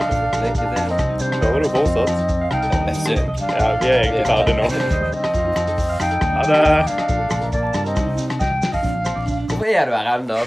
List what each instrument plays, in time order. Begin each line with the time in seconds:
Already playing: flugelhorn D4, flute F5
0.00 clean electric guitar D#5, cross-stick, closed hi-hat, high conga, low agogo, maracas
0.10 fingered electric bass A#1, nylon-string guitar F3 A3 D4, clean electric guitar A4, kick, closed hi-hat, maracas
0.22 nylon-string guitar D4, clean electric guitar A4
0.33 fingered electric bass A#1, clean electric guitar A4, cross-stick, closed hi-hat, high conga, low conga, low agogo, maracas
0.44 nylon-string guitar A3 D4, clean electric guitar A#4, closed hi-hat, high conga, maracas
0.55 flugelhorn D4, flute F5, kick, closed hi-hat, maracas
0.66 clean electric guitar A5
0.76 fingered electric bass F2, nylon-string guitar F3 A3 D4, clean electric guitar A5, cross-stick, closed hi-hat, low agogo, maracas
0.87 flugelhorn C4, clean electric guitar A#4, flute D#5, closed hi-hat
0.98 fingered electric bass C2, nylon-string guitar G3 D4 D#4, muted clean electric guitar stroke, kick, cross-stick, closed hi-hat, high conga, low conga, low agogo, maracas
1.09 clean electric guitar D#4
1.19 fingered electric bass C3, nylon-string guitar G3 D4 D#4, flugelhorn G3, flute C5, closed hi-hat, maracas
1.31 nylon-string guitar D#4, clean electric guitar C5, cross-stick, closed hi-hat, low agogo
1.41 fingered electric bass D#2, clean electric guitar D#5, kick, closed hi-hat, maracas
1.53 clean electric guitar D#5, high conga
1.63 nylon-string guitar G3 D#4, flugelhorn C4, flute D#5, closed hi-hat, low conga, maracas
1.75 clean electric guitar D#5, cross-stick, closed hi-hat, low conga, low agogo
1.84 fingered electric bass F2, nylon-string guitar A3 C4, clean electric guitar F4, muted nylon-string guitar stroke, kick, closed hi-hat, maracas
1.95 nylon-string guitar D#4, clean electric guitar F4
2.07 fingered electric bass F2, clean electric guitar F4, cross-stick, closed hi-hat, high conga, low agogo, maracas
2.17 nylon-string guitar C4 D#4, closed hi-hat, high conga
2.29 kick, closed hi-hat, maracas
2.41 clean electric guitar F5
2.50 fingered electric bass C2, nylon-string guitar A3 C4 D#4, flugelhorn D#4, clean electric guitar F5, flute G5, cross-stick, closed hi-hat, low conga, low agogo
2.62 clean electric guitar A4, closed hi-hat
2.72 fingered electric bass D#2, nylon-string guitar G3 A#3 D4, clean electric guitar D#4, kick, cross-stick, closed hi-hat, high conga, low conga, low agogo, maracas
2.85 clean electric guitar D#4
2.93 fingered electric bass D#3, nylon-string guitar G3 A#3 D4, clean electric guitar D#4, closed hi-hat, maracas
3.05 nylon-string guitar A#3 D4, clean electric guitar G4, cross-stick, closed hi-hat, low agogo
3.16 fingered electric bass C2, clean electric guitar D#5, kick, closed hi-hat, maracas
3.28 clean electric guitar D#5, high conga
3.37 nylon-string guitar G3 D4, flugelhorn D4, flute F5, muted nylon-string guitar stroke, closed hi-hat, low conga, maracas
3.49 cross-stick, closed hi-hat, high conga, low agogo, maracas
3.59 fingered electric bass A#1, nylon-string guitar F3 A3 D4, clean electric guitar A4, kick, closed hi-hat, maracas
3.72 nylon-string guitar A3, clean electric guitar A4
3.81 fingered electric bass A#1, clean electric guitar A4, cross-stick, closed hi-hat, high conga, low agogo, maracas
3.92 nylon-string guitar A3 D4, clean electric guitar A#4, closed hi-hat, high conga
4.03 flugelhorn D4, flute F5, kick, closed hi-hat, maracas
4.24 fingered electric bass B1, nylon-string guitar F3 A3 D4, clean electric guitar A5, cross-stick, closed hi-hat, low conga, low agogo, maracas
4.37 flugelhorn C4, clean electric guitar A#4, flute D#5, closed hi-hat
4.47 fingered electric bass C2, nylon-string guitar G3 D4 D#4, clean electric guitar D#4, kick, cross-stick, closed hi-hat, high conga, low conga, low agogo, maracas
4.68 fingered electric bass C3, nylon-string guitar G3 D4 D#4, flugelhorn G3, clean electric guitar D#4, flute C5, closed hi-hat, maracas
4.78 nylon-string guitar D4 D#4, clean electric guitar C5, cross-stick, closed hi-hat, low agogo
4.90 fingered electric bass D#2, clean electric guitar D#5, kick, closed hi-hat, maracas
5.02 clean electric guitar D#5, high conga
5.11 nylon-string guitar G3 D4 D#4, flugelhorn C4, flute D#5, closed hi-hat, low conga, maracas
5.24 clean electric guitar D#5, cross-stick, closed hi-hat, high conga, low agogo, maracas
5.34 fingered electric bass F2, nylon-string guitar A3 C4, clean electric guitar F4, muted nylon-string guitar stroke, kick, closed hi-hat, maracas
5.45 nylon-string guitar C4 D#4, clean electric guitar F4
5.56 fingered electric bass F2, clean electric guitar F4, cross-stick, closed hi-hat, high conga, low agogo, maracas
5.65 nylon-string guitar C4 D#4, clean electric guitar A4, closed hi-hat, high conga
5.78 kick, closed hi-hat, maracas
5.90 clean electric guitar F5
5.99 fingered electric bass F2, nylon-string guitar A3 C4 D#4, flugelhorn D#4, clean electric guitar F5, flute G5, cross-stick, closed hi-hat, low conga, low agogo, maracas
6.11 clean electric guitar A4, closed hi-hat
6.21 fingered electric bass D#2, nylon-string guitar G3 A#3 D4, clean electric guitar D#4, kick, cross-stick, closed hi-hat, high conga, low conga, low agogo, maracas
6.33 clean electric guitar D#4
6.42 fingered electric bass D#3, nylon-string guitar G3 A#3 D4, clean electric guitar D#4, closed hi-hat, maracas
6.54 nylon-string guitar A#3 D4, clean electric guitar G4, cross-stick, closed hi-hat, low agogo
6.65 fingered electric bass D#2, clean electric guitar D#5, kick, closed hi-hat, maracas
6.76 clean electric guitar D5, high conga
6.87 nylon-string guitar G3 A#3 D4, flugelhorn D4, flute F5, closed hi-hat, low conga, maracas
6.98 clean electric guitar D#5, cross-stick, closed hi-hat, high conga, low agogo, maracas
7.08 fingered electric bass A#1, nylon-string guitar F3 A3 D4, clean electric guitar A4, kick, closed hi-hat, maracas
7.20 nylon-string guitar A3 D4, clean electric guitar A4
7.30 fingered electric bass A#1, clean electric guitar A4, cross-stick, closed hi-hat, high conga, low conga, low agogo, maracas
7.41 nylon-string guitar A3 D4, clean electric guitar A#4, closed hi-hat, high conga
7.52 flugelhorn A#3, flute D5, kick, closed hi-hat, maracas
7.63 clean electric guitar A5
7.73 fingered electric bass G2, nylon-string guitar F3 A3 D4, clean electric guitar A5, cross-stick, closed hi-hat, low conga, low agogo, maracas
7.84 flugelhorn C4, clean electric guitar A#4, flute D#5, closed hi-hat, maracas
7.95 fingered electric bass C2, nylon-string guitar G3 D4 D#4, clean electric guitar D#4, kick, cross-stick, closed hi-hat, high conga, low conga, low agogo, maracas
8.07 clean electric guitar D#4
8.17 fingered electric bass C3, nylon-string guitar G3 D4 D#4, clean electric guitar D#4, closed hi-hat, maracas
8.28 nylon-string guitar D4 D#4, muted clean electric guitar stroke, cross-stick, closed hi-hat, low agogo
8.39 fingered electric bass C2, clean electric guitar D#5, flute G5, kick, snare, maracas
8.50 muted clean electric guitar stroke, high conga
8.61 nylon-string guitar G3 D4 D#4, snare, low conga, maracas
8.72 clean electric guitar D#5, flute F5, kick, high conga, low agogo, maracas
8.82 fingered electric bass A#1, nylon-string guitar F3 C4 D4, clean electric guitar D4, kick, maracas
8.95 high conga
9.04 nylon-string guitar F3 C4 D4, clean electric guitar C5, cross-stick, closed hi-hat, low agogo, maracas
9.16 fingered electric bass A#1, nylon-string guitar C4 D4, clean electric guitar D5, high conga
9.26 clean electric guitar D4, kick, low conga, maracas
9.37 clean electric guitar D4
9.48 fingered electric bass A#1, nylon-string guitar F3 C4 D4, cross-stick, closed hi-hat, low conga, low agogo, maracas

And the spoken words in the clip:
Lykke til. Hører du fortsatt? Det var litt synd. Ja, vi er egentlig Vi er ferdige nå. Ha det. Hvorfor er du her ennå?